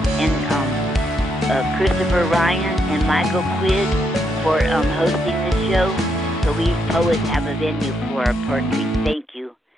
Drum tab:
CC |x---------------|----------------|x---------------|----------------|
HH |----o---o---o---|o---o---o---o---|----o---o---o---|o---o---o-------|
SD |---oo-------o---|---oo-------o---|----o-------o---|---oo-------oooo|
BD |o-o-----o-o-----|o-o-----o-o-----|o-o-----o-o-----|o-o-----o-o-----|

CC |----------------|
HH |o---o---o---o---|
SD |----o-------o---|
BD |o-------o-----oo|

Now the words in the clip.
and um uh, Christopher Ryan and Michael Quigg for um hosting this show. So we poets have a venue for our poetry. Thank you,